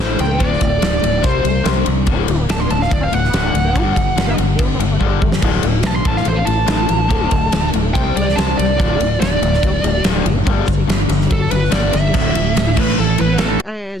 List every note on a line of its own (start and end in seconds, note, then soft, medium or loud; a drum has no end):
0.00 0.17 A1 medium
0.00 0.17 A2 medium
0.00 0.17 E3 medium
0.00 0.18 A3 medium
0.00 0.17 C5 medium
0.18 0.38 C#2 medium
0.18 0.37 A2 medium
0.18 0.38 E3 medium
0.18 0.40 G5 medium
0.18 ride medium
0.38 0.59 D1 loud
0.38 0.58 D2 medium
0.38 0.59 A2 medium
0.38 0.59 D3 loud
0.38 0.60 D5 medium
0.38 kick loud
0.38 ride medium
0.59 0.80 D1 loud
0.59 0.79 D2 medium
0.59 0.79 A2 medium
0.59 1.22 D5 medium
0.59 kick medium
0.59 ride medium
0.81 1.01 D1 loud
0.81 1.00 D2 medium
0.81 1.00 A2 medium
0.81 snare loud
0.81 ride medium
1.01 1.22 D1 medium
1.01 1.21 D2 medium
1.01 1.21 A2 medium
1.01 ride medium
1.21 1.43 C2 medium
1.21 1.41 C3 medium
1.21 1.42 G3 medium
1.21 1.43 C4 loud
1.21 kick loud
1.21 ride medium
1.26 1.66 C5 medium
1.42 1.63 C2 medium
1.42 1.62 C3 medium
1.42 1.63 G3 medium
1.42 ride medium
1.64 1.84 C2 medium
1.64 1.84 C3 medium
1.64 1.84 G3 medium
1.64 1.85 C4 loud
1.64 snare loud
1.64 ride loud
1.85 2.06 C2 medium
1.85 2.05 C3 medium
1.85 2.05 G3 medium
1.85 ride medium
2.06 2.26 D1 loud
2.06 2.26 D2 medium
2.06 2.27 A2 medium
2.06 2.27 D3 loud
2.06 kick loud
2.06 ride medium
2.28 2.48 D1 medium
2.28 2.47 D2 medium
2.28 2.47 A2 medium
2.28 ride medium
2.49 2.68 D1 medium
2.49 2.68 D2 medium
2.49 2.68 A2 medium
2.49 2.60 A5 medium
2.49 snare loud
2.49 ride medium
2.60 2.71 C6 medium
2.70 2.90 D1 medium
2.70 2.88 D2 medium
2.70 2.89 A2 medium
2.70 2.81 A5 medium
2.70 ride medium
2.82 2.92 F5 medium
2.82 snare soft
2.90 3.10 D1 medium
2.90 3.09 D2 medium
2.90 3.10 A2 medium
2.90 3.02 D5 loud
2.90 kick loud
2.90 ride medium
3.03 3.14 F5 medium
3.11 3.31 D1 medium
3.11 3.31 D2 medium
3.11 3.31 A2 medium
3.11 4.35 F#5 medium
3.11 ride medium
3.24 snare soft
3.33 3.52 D1 medium
3.33 3.53 D2 medium
3.33 3.53 A2 medium
3.33 3.53 D3 medium
3.33 snare loud
3.33 ride loud
3.54 3.73 D1 medium
3.54 3.73 D2 medium
3.54 3.73 A2 medium
3.54 ride medium
3.75 3.94 G1 loud
3.75 3.94 G2 medium
3.75 3.94 D3 loud
3.75 3.95 G3 loud
3.75 kick loud
3.75 ride medium
3.95 4.15 G1 medium
3.95 4.14 G2 medium
3.95 4.14 D3 medium
3.95 kick medium
3.95 ride medium
4.16 4.36 G1 loud
4.16 4.35 G2 medium
4.16 4.35 D3 medium
4.16 snare loud
4.16 ride medium
4.37 4.57 G1 medium
4.37 4.56 G2 medium
4.37 4.56 D3 medium
4.37 ride medium
4.59 4.78 G1 medium
4.59 4.78 G2 medium
4.59 4.78 D3 medium
4.59 kick loud
4.59 ride loud
4.79 4.98 G1 medium
4.79 4.98 G2 medium
4.79 4.99 D3 medium
4.79 ride medium
5.00 5.20 G1 medium
5.00 5.19 G2 medium
5.00 5.20 D3 medium
5.00 5.21 G3 medium
5.00 kick medium
5.21 5.41 G1 medium
5.21 5.40 G2 medium
5.21 5.40 D3 medium
5.21 kick medium
5.32 snare medium
5.42 5.62 D1 loud
5.42 5.61 D2 medium
5.42 5.62 A2 loud
5.42 5.63 D3 loud
5.42 kick loud
5.42 ride medium
5.42 crash medium
5.63 5.82 D1 loud
5.63 5.82 D2 medium
5.63 5.82 A2 medium
5.63 ride medium
5.83 6.03 B1 medium
5.83 6.04 D2 medium
5.83 6.04 A2 medium
5.83 snare loud
5.83 ride medium
5.87 5.95 A5 loud
5.96 6.07 C6 medium
6.05 6.24 A1 medium
6.05 6.25 A2 medium
6.05 6.25 E3 medium
6.05 6.25 A3 medium
6.05 6.16 A5 medium
6.05 kick loud
6.05 ride medium
6.17 6.27 F5 medium
6.17 snare soft
6.25 6.45 A1 medium
6.25 6.45 A2 medium
6.25 6.45 E3 medium
6.25 6.37 C5 medium
6.25 ride medium
6.36 6.47 F5 medium
6.45 6.66 A1 medium
6.45 6.64 A2 medium
6.45 6.65 E3 medium
6.45 7.68 A5 loud
6.45 ride medium
6.66 6.88 A1 medium
6.66 6.86 A2 medium
6.66 6.86 E3 loud
6.66 6.87 A3 loud
6.66 snare loud
6.66 ride loud
6.87 7.08 A1 medium
6.87 7.07 A2 medium
6.87 7.07 E3 medium
6.87 ride medium
7.08 7.30 D1 loud
7.08 7.29 D2 medium
7.08 7.29 A2 medium
7.08 7.29 D3 loud
7.08 kick loud
7.08 ride medium
7.30 7.51 D1 loud
7.30 7.50 D2 medium
7.30 7.50 A2 medium
7.30 kick medium
7.30 ride medium
7.52 7.72 D1 loud
7.52 7.71 D2 medium
7.52 7.71 A2 medium
7.52 snare loud
7.52 ride loud
7.73 7.93 D1 medium
7.73 7.92 D2 medium
7.73 7.92 A2 medium
7.73 ride medium
7.93 8.14 C2 medium
7.93 8.14 C3 loud
7.93 8.14 G3 loud
7.93 8.14 C4 loud
7.93 8.14 G5 loud
7.93 kick loud
7.93 ride loud
8.15 8.34 C2 medium
8.15 8.34 C3 medium
8.15 8.34 G3 medium
8.15 8.36 D5 medium
8.15 ride medium
8.29 snare soft
8.36 8.56 C2 medium
8.36 8.56 C3 loud
8.36 8.56 G3 loud
8.36 8.57 C4 loud
8.36 8.56 A5 medium
8.36 snare loud
8.36 ride loud
8.57 8.77 C2 medium
8.57 8.76 C3 medium
8.57 8.77 G3 medium
8.57 9.18 D5 loud
8.57 ride medium
8.78 8.98 D1 loud
8.78 8.98 D2 medium
8.78 8.98 A2 medium
8.78 8.99 D3 loud
8.78 kick loud
8.78 ride medium
8.99 9.19 D1 loud
8.99 9.18 D2 medium
8.99 9.18 A2 medium
8.99 ride medium
9.20 9.39 D1 loud
9.20 9.39 D2 medium
9.20 9.39 A2 medium
9.20 10.02 D5 loud
9.20 snare loud
9.20 ride medium
9.41 9.60 D1 medium
9.41 9.60 D2 medium
9.41 9.61 A2 medium
9.41 ride medium
9.53 snare soft
9.63 9.82 D1 medium
9.63 9.81 D2 medium
9.63 9.81 A2 medium
9.63 kick loud
9.63 ride loud
9.83 10.02 D1 medium
9.83 10.02 D2 medium
9.83 10.03 A2 medium
9.83 ride medium
10.04 10.23 D1 medium
10.04 10.24 D2 medium
10.04 10.24 A2 loud
10.04 10.24 D3 loud
10.04 snare loud
10.04 ride loud
10.25 10.44 F#1 medium
10.25 10.44 D2 medium
10.25 10.44 A2 medium
10.25 ride medium
10.45 10.65 G1 loud
10.45 10.65 G2 medium
10.45 10.66 D3 medium
10.45 10.66 G3 loud
10.45 kick loud
10.45 ride medium
10.67 10.86 G1 medium
10.67 10.86 G2 medium
10.67 10.86 D3 medium
10.67 kick medium
10.67 ride medium
10.87 11.07 G1 medium
10.87 11.07 G2 medium
10.87 11.07 D3 medium
10.87 snare loud
10.87 ride medium
11.09 11.28 G1 medium
11.09 11.28 G2 medium
11.09 11.28 D3 medium
11.09 ride medium
11.21 snare soft
11.30 11.50 G1 medium
11.30 11.49 G2 medium
11.30 11.49 D3 medium
11.30 11.51 A4 loud
11.30 kick loud
11.30 ride loud
11.51 11.71 G1 medium
11.51 11.69 G2 medium
11.51 11.70 D3 medium
11.51 11.72 B4 medium
11.51 ride medium
11.70 11.91 G1 medium
11.70 11.91 G2 medium
11.70 11.91 D3 medium
11.70 11.91 G3 loud
11.70 11.92 D5 medium
11.70 snare loud
11.70 ride loud
11.92 12.13 G1 medium
11.92 12.12 G2 medium
11.92 12.12 D3 medium
11.92 12.75 E5 loud
11.92 ride medium
12.13 12.34 D1 loud
12.13 12.32 D2 medium
12.13 12.33 A2 medium
12.13 12.34 D3 loud
12.13 kick loud
12.13 crash medium
12.33 12.55 D1 medium
12.33 12.53 D2 medium
12.33 12.53 A2 medium
12.33 ride medium
12.54 12.75 D1 medium
12.54 12.74 D2 medium
12.54 12.74 A2 medium
12.54 snare loud
12.54 ride loud
12.76 12.96 A1 medium
12.76 12.96 A2 medium
12.76 12.96 E3 medium
12.76 12.96 A3 medium
12.76 12.99 B4 medium
12.76 kick loud
12.76 crash loud
12.89 snare soft
12.98 13.17 A1 medium
12.98 13.17 A2 medium
12.98 13.17 E3 medium
12.98 13.19 A4 medium
13.18 13.38 A1 medium
13.18 13.37 A2 medium
13.18 13.37 E3 medium
13.18 13.39 B4 medium
13.18 ride medium
13.38 13.59 A1 medium
13.38 13.58 A2 medium
13.38 13.59 E3 medium
13.38 13.59 A3 medium
13.38 13.60 A4 medium
13.38 snare loud
13.38 ride medium